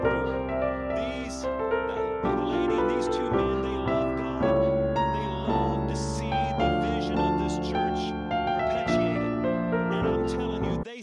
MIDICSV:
0, 0, Header, 1, 2, 480
1, 0, Start_track
1, 0, Tempo, 567108
1, 43, Time_signature, 4, 2, 24, 8
1, 1004, Tempo, 542495
1, 5804, Tempo, 566572
1, 8204, Tempo, 601805
1, 9313, End_track
2, 0, Start_track
2, 0, Title_t, "Grand piano"
2, 0, Program_c, 0, 0
2, 0, Control_c, 0, 64, 127
2, 21, Note_on_c, 0, 36, 46
2, 27, Note_on_c, 0, 55, 39
2, 37, Note_on_c, 0, 60, 38
2, 40, Note_on_c, 0, 70, 76
2, 42, Note_on_c, 0, 67, 37
2, 58, Control_c, 0, 64, 0
2, 192, Control_c, 0, 64, 127
2, 281, Note_on_c, 0, 72, 57
2, 282, Note_off_c, 0, 70, 0
2, 403, Note_off_c, 0, 72, 0
2, 412, Note_on_c, 0, 76, 65
2, 522, Note_on_c, 0, 74, 69
2, 529, Note_off_c, 0, 76, 0
2, 763, Note_on_c, 0, 76, 63
2, 765, Note_off_c, 0, 74, 0
2, 1020, Control_c, 0, 64, 0
2, 1177, Control_c, 0, 64, 127
2, 1226, Note_on_c, 0, 72, 70
2, 1243, Note_off_c, 0, 76, 0
2, 1353, Note_off_c, 0, 72, 0
2, 1364, Note_on_c, 0, 69, 69
2, 1467, Note_on_c, 0, 70, 68
2, 1481, Note_off_c, 0, 69, 0
2, 1694, Note_on_c, 0, 69, 68
2, 1710, Note_off_c, 0, 70, 0
2, 1910, Note_off_c, 0, 36, 0
2, 1913, Note_off_c, 0, 55, 0
2, 1918, Note_off_c, 0, 60, 0
2, 1921, Note_off_c, 0, 67, 0
2, 1926, Note_on_c, 0, 35, 52
2, 1937, Note_on_c, 0, 55, 44
2, 1939, Note_on_c, 0, 62, 43
2, 1944, Note_on_c, 0, 67, 76
2, 1946, Note_off_c, 0, 69, 0
2, 1949, Note_on_c, 0, 65, 43
2, 1972, Control_c, 0, 64, 0
2, 2130, Control_c, 0, 64, 127
2, 2178, Note_off_c, 0, 65, 0
2, 2191, Note_on_c, 0, 65, 67
2, 2192, Note_off_c, 0, 67, 0
2, 2315, Note_off_c, 0, 65, 0
2, 2324, Note_on_c, 0, 69, 67
2, 2417, Note_on_c, 0, 71, 73
2, 2442, Note_off_c, 0, 69, 0
2, 2667, Note_off_c, 0, 71, 0
2, 2669, Note_on_c, 0, 69, 69
2, 2867, Note_off_c, 0, 35, 0
2, 2873, Note_off_c, 0, 55, 0
2, 2873, Note_off_c, 0, 62, 0
2, 2883, Note_on_c, 0, 36, 53
2, 2896, Note_on_c, 0, 55, 44
2, 2899, Note_on_c, 0, 60, 43
2, 2904, Note_on_c, 0, 67, 75
2, 2905, Note_on_c, 0, 64, 43
2, 2907, Note_off_c, 0, 69, 0
2, 2927, Control_c, 0, 64, 0
2, 3061, Control_c, 0, 64, 127
2, 3350, Note_off_c, 0, 36, 0
2, 3356, Note_off_c, 0, 55, 0
2, 3362, Note_off_c, 0, 60, 0
2, 3364, Note_on_c, 0, 36, 49
2, 3365, Note_off_c, 0, 64, 0
2, 3369, Note_on_c, 0, 55, 43
2, 3377, Note_on_c, 0, 60, 43
2, 3379, Note_off_c, 0, 67, 0
2, 3383, Note_on_c, 0, 64, 44
2, 3384, Note_on_c, 0, 76, 78
2, 3846, Note_off_c, 0, 55, 0
2, 3848, Note_off_c, 0, 36, 0
2, 3849, Note_on_c, 0, 37, 54
2, 3855, Note_off_c, 0, 60, 0
2, 3857, Note_off_c, 0, 64, 0
2, 3860, Note_on_c, 0, 55, 44
2, 3866, Note_on_c, 0, 57, 45
2, 3870, Note_on_c, 0, 64, 44
2, 3870, Note_on_c, 0, 73, 83
2, 3873, Note_off_c, 0, 76, 0
2, 3889, Control_c, 0, 64, 0
2, 4017, Control_c, 0, 64, 127
2, 4342, Note_on_c, 0, 82, 89
2, 4353, Note_off_c, 0, 73, 0
2, 4783, Note_off_c, 0, 37, 0
2, 4790, Note_off_c, 0, 55, 0
2, 4796, Note_on_c, 0, 37, 56
2, 4801, Note_off_c, 0, 57, 0
2, 4803, Note_off_c, 0, 64, 0
2, 4804, Note_on_c, 0, 55, 45
2, 4815, Note_on_c, 0, 57, 46
2, 4818, Note_on_c, 0, 81, 74
2, 4821, Note_on_c, 0, 64, 43
2, 4827, Note_off_c, 0, 82, 0
2, 5544, Note_on_c, 0, 79, 80
2, 5555, Note_off_c, 0, 81, 0
2, 5757, Note_off_c, 0, 37, 0
2, 5761, Note_off_c, 0, 55, 0
2, 5767, Note_off_c, 0, 57, 0
2, 5770, Note_off_c, 0, 64, 0
2, 5773, Note_on_c, 0, 38, 54
2, 5779, Note_on_c, 0, 53, 47
2, 5788, Note_on_c, 0, 57, 47
2, 5791, Note_on_c, 0, 77, 86
2, 5795, Note_on_c, 0, 62, 47
2, 5796, Note_off_c, 0, 79, 0
2, 5818, Control_c, 0, 64, 0
2, 5948, Control_c, 0, 64, 127
2, 6239, Note_off_c, 0, 38, 0
2, 6248, Note_off_c, 0, 53, 0
2, 6252, Note_on_c, 0, 38, 52
2, 6255, Note_off_c, 0, 57, 0
2, 6260, Note_on_c, 0, 53, 43
2, 6262, Note_off_c, 0, 62, 0
2, 6268, Note_on_c, 0, 57, 42
2, 6273, Note_on_c, 0, 81, 82
2, 6274, Note_off_c, 0, 77, 0
2, 6275, Note_on_c, 0, 62, 42
2, 6761, Note_off_c, 0, 81, 0
2, 6768, Note_on_c, 0, 79, 79
2, 7242, Note_on_c, 0, 77, 80
2, 7249, Note_off_c, 0, 79, 0
2, 7366, Note_off_c, 0, 77, 0
2, 7380, Note_on_c, 0, 79, 75
2, 7483, Note_on_c, 0, 76, 79
2, 7495, Note_off_c, 0, 79, 0
2, 7607, Note_off_c, 0, 76, 0
2, 7617, Note_on_c, 0, 77, 69
2, 7682, Note_off_c, 0, 38, 0
2, 7686, Note_off_c, 0, 53, 0
2, 7690, Note_off_c, 0, 57, 0
2, 7693, Note_off_c, 0, 62, 0
2, 7707, Note_on_c, 0, 34, 54
2, 7719, Note_on_c, 0, 53, 42
2, 7722, Note_on_c, 0, 58, 44
2, 7725, Note_on_c, 0, 76, 87
2, 7731, Note_on_c, 0, 62, 43
2, 7734, Note_off_c, 0, 77, 0
2, 7747, Control_c, 0, 64, 0
2, 7866, Control_c, 0, 64, 127
2, 7958, Note_on_c, 0, 74, 62
2, 7965, Note_off_c, 0, 76, 0
2, 8199, Note_on_c, 0, 72, 73
2, 8200, Note_off_c, 0, 74, 0
2, 8427, Note_on_c, 0, 70, 65
2, 8433, Note_off_c, 0, 72, 0
2, 8551, Note_off_c, 0, 70, 0
2, 8565, Note_on_c, 0, 67, 58
2, 8638, Note_off_c, 0, 34, 0
2, 8643, Note_off_c, 0, 53, 0
2, 8645, Note_off_c, 0, 58, 0
2, 8649, Note_off_c, 0, 62, 0
2, 8655, Note_on_c, 0, 36, 46
2, 8667, Note_on_c, 0, 53, 38
2, 8669, Note_on_c, 0, 57, 42
2, 8672, Note_on_c, 0, 69, 66
2, 8675, Note_on_c, 0, 60, 40
2, 8681, Note_off_c, 0, 67, 0
2, 8690, Control_c, 0, 64, 0
2, 8817, Control_c, 0, 64, 127
2, 9122, Note_off_c, 0, 36, 0
2, 9134, Note_on_c, 0, 36, 45
2, 9139, Note_off_c, 0, 53, 0
2, 9140, Note_off_c, 0, 57, 0
2, 9140, Note_off_c, 0, 60, 0
2, 9143, Note_on_c, 0, 52, 37
2, 9149, Note_on_c, 0, 58, 37
2, 9152, Note_on_c, 0, 60, 37
2, 9172, Control_c, 0, 64, 0
2, 9313, Note_off_c, 0, 36, 0
2, 9313, Note_off_c, 0, 52, 0
2, 9313, Note_off_c, 0, 58, 0
2, 9313, Note_off_c, 0, 60, 0
2, 9313, Note_off_c, 0, 69, 0
2, 9313, End_track
0, 0, End_of_file